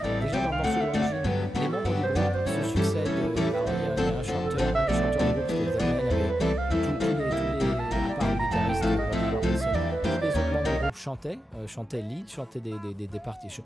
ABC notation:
X:1
M:4/4
L:1/8
Q:"Swing" 1/4=198
K:Am
V:1 name="Clarinet"
d e g f ^f e d ^c | B D ^F A B c d c | ^c E G B c E G B | c3 z2 A c e |
d3 c B c d B | c B d f e2 f ^d | e3 a _b d g b | a g f ^d e G c e |
d B c d ^c d ^d f |]
V:2 name="Steel-string acoustic guitar"
[E,G,CEA] z [E,G,CEA] z [D,A,C^FA] z [D,A,CFA] z | [D,^F,B,DG] z [D,F,B,DG] z [D,F,B,DG] z [D,F,B,DG] z | [E,G,^CEA] z [E,G,CEA] z [E,G,CEA] z [E,G,CEA] z | [D,F,CDA] z [D,F,CDA] z [D,F,CDA] z [D,F,CDA] z |
[B,,F,A,DA] z [B,,F,A,DA] z [E,B,D^G] z [E,B,DG] z | [E,G,CEA] z [E,G,CEA] z [E,G,CEA] z [E,G,CEA] z | [C,G,_B,EG] z [C,G,B,EG] z [C,G,B,EG] z [C,G,B,EG] z | [F,A,CEA] z [F,A,CEA] z [F,A,CEA] z [F,A,CEA] z |
[E,_B,DG] z [E,B,DG] z [^D,^A,^CG^A] z [D,A,CGA] z |]
V:3 name="Steel-string acoustic guitar"
z8 | [D,^F,B,DG] z [D,F,B,DG] z [D,F,B,DG] z [D,F,B,DG] z | [E,G,^CEA] z [E,G,CEA] z [E,G,CEA] z [E,G,CEA] z | [D,F,CDA] z [D,F,CDA] z [D,F,CDA] z [D,F,CDA] z |
[B,,F,A,DAB] z [B,,F,A,DAB] z [E,B,D^GB] z [E,B,DGB] z | [E,G,CEA] z [E,G,CEA] z [E,G,CEA] z [E,G,CEA] z | [C,G,_B,EG] z [C,G,B,EG] z [C,G,B,EG] z [C,G,B,EG] z | [F,CEA] z [F,CEA] z [F,CEA] z [F,CEA] z |
[E,G,DE_B] z [E,G,DEB] z [^D,^A,^CG^A] z [D,A,CGA] z |]
V:4 name="Upright bass" clef=bass
A,,,2 C,,2 D,,2 ^F,,2 | G,,2 A,,2 G,,2 ^F,,2 | A,,2 G,,2 F,, z E,,2 | D,,2 G,,,2 F,,,2 A,,,2 |
B,,,2 D,,2 E,,2 B,,,2 | E,,2 C,,2 E,,2 D,,2 | C,,2 _B,,,2 A,,, z G,,,2 | F,,,2 A,,,2 B,,,2 C,,2 |
E,,2 F,,2 ^D,,2 ^B,,,2 |]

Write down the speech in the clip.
déjà dans le morceau d'origine, les membres du groupe se succèdent. euh, alors il y y a un chanteur, un des chanteurs du groupe, parce que The Band avait tous les, tous les, à part le guitariste euh, Robbie Robertson, tous les autres membres du groupe chantaient, euh, chantaient lead, chantaient des, des, des, parties,